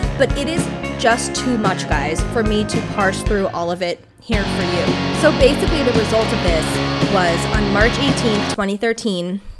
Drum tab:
CC |----------------|--------x-------|x---------------|----------------|
RD |----------------|----------------|--x-x-x-x-x-x-x-|x-x-x-x-x-x-x-x-|
HH |x-x-x-x-x-x-x-x-|x-x-x-x---------|----------------|----------------|
SD |----o-------o---|----o-----------|---oo-------o---|----o-------o---|
BD |o-o-----------o-|o-o-----o-------|o-------o-o-----|o-------o-o-----|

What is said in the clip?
but it is just too much, guys, for me to parse through all of it here for you. So basically, the result of this was on March 18th, 2013.